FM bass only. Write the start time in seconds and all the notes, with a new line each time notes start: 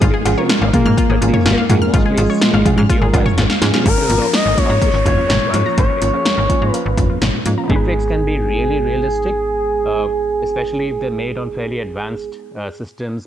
0.02 G#1
0.26 G#1
0.62 G#1
0.86 G#2
1.10 G#1
1.22 G#1
1.46 G#1
1.70 G#2
1.94 G#1
2.18 G#1
2.54 G#1
2.78 G#2
3.02 G#1
3.13 G#1
3.38 G#1
3.62 G#2
3.86 G#1
4.10 G#1
4.46 G#1
4.70 G#2
4.94 G#1
5.06 G#1
5.30 G#1
5.54 G#2
5.78 G#1
6.02 G#1
6.38 G#1
6.62 G#2
6.86 G#1
6.97 G#1
7.22 G#1
7.46 G#2
7.70 G#1